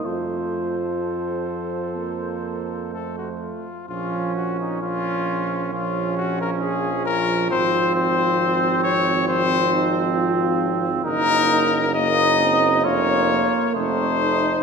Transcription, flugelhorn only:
\new Staff \with { instrumentName = "Flugelhorn" } { \time 4/4 \key bes \minor \tempo 4 = 66 c''2.~ c''8 r8 | des'4 des'4 des'2 | c'2 c'2 | ees'4 ees'4 f'4 ees'4 | }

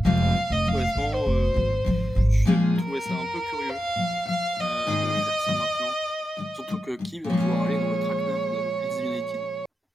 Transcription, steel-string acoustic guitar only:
\new Staff \with { instrumentName = "Steel-string acoustic guitar" } { \clef bass \time 4/4 \key bes \minor \tempo 4 = 100 <f, c f aes c' f'>8 <f, c f>8 <f, c f>8 r4 <f, c f>8 <f, c f>8 <f, c f>8 | <bes, f aes des' aes'>8 <bes, f>8 <bes, f>8 r4 <bes, f>8 <bes, f>8 <bes, f>8 | <aes, ees aes c' ees' aes'>8 <aes, ees aes>8 <aes, ees aes>8 r4 <aes, ees aes>8 <aes, ees aes>8 <aes, ees aes>8 | <bes, f aes des' aes'>1 | }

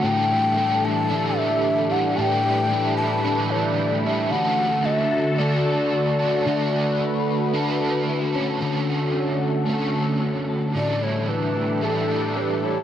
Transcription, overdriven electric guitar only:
\new Staff \with { instrumentName = "Overdriven electric guitar" } { \time 4/4 \key d \major \tempo 4 = 112 <a, d g d' e' a'>4 <g d' e' a'>4 <a, d g d' e' a'>4. <g d' e' a'>8 | <a, d g d' e' a'>4 <g d' e' a'>4 <a, d g d' e' a'>4. <g d' e' a'>8 | <d a cis' fis' a'>2 <d a fis' a'>4. <cis' fis' a'>8 | <d a fis' a'>2 <d a fis' a'>4. <cis' fis' a'>8 |
<d a cis' fis' a'>8 <cis' fis' a'>4. <a cis' fis' a'>2 | <a, d g d' e' a'>2 <g d' e' a'>8 <g d' e' a'>4. | }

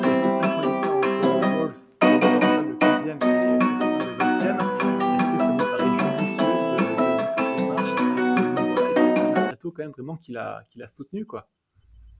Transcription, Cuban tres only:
\new Staff \with { instrumentName = "Cuban tres" } { \time 4/4 \key b \phrygian \tempo 4 = 151 c'4 e'8 g'4 c'8 e'8 dis''8 | r4 <dis' fis' b'>8 <dis' fis' b'>8 <dis' fis' b'>8 r8 <dis' fis' b'>8 r8 | dis'4 fis'8 dis''4 fis'4 b'8~ | b'8 g'4 e''8 b'8 e'4 a'8 |
e'4 a'8 e''4 a'4 b'8~ | b'8 fis'4 dis''8 b'8 dis'4 fis'8 | }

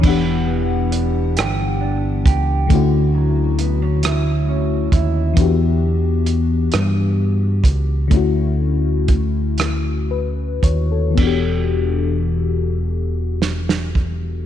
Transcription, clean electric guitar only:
\new Staff \with { instrumentName = "Clean electric guitar" } { \time 6/8 \key e \dorian \tempo 4. = 44 e8 b8 d'8 g'8 d'8 g'8 | d8 fis8 b16 cis'16 e'8 cis'8 e'8 | r2. | r2. |
r2. | }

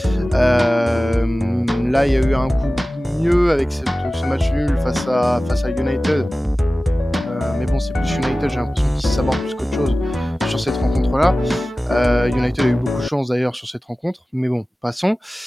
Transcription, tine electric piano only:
<<
  \new Staff \with { instrumentName = "Tine electric piano" } { \time 4/4 \key b \dorian \tempo 4 = 110 \tuplet 3/2 { a'8 fis'8 e'8 e'8 cis'8 e'8~ } e'8. r16 a'8 b'16 cis''16 | d''8 e''16 d''4. r8. \tuplet 3/2 { fis''8 e''8 fis''8 } | \tuplet 3/2 { e''4 cis''8~ cis''8 b'4 d''8 cis''8 b'8~ } b'8. r16 | gis'8 b'16 cis''16 d''8 e''16 d''16 d''8 fis''4. |
r8 <a d' e' eis' fis' cis''>8. r8 <a d' e' fis' cis''>8. r8 <a d' e' fis' cis''>16 r16 <b d' fis' a' d''>8~ | <b d' fis' a' d''>16 r16 <b d' fis' a' d''>8. r8 <b d' fis' a' d''>8. r8 <b d' fis' a' d''>16 r16 <a cis' e' gis' cis''>8 | }
  \new Staff \with { instrumentName = "Tine electric piano" } { \clef bass \time 4/4 \key b \dorian <gis a e'>1 | <cis d a>4. r2 r8 | r4 <fis gis d'>4. r8 <fis gis d'>8 r8 | r4 <fis gis d'>4. <fis gis d'>8 r4 |
r1 | r1 | }
>>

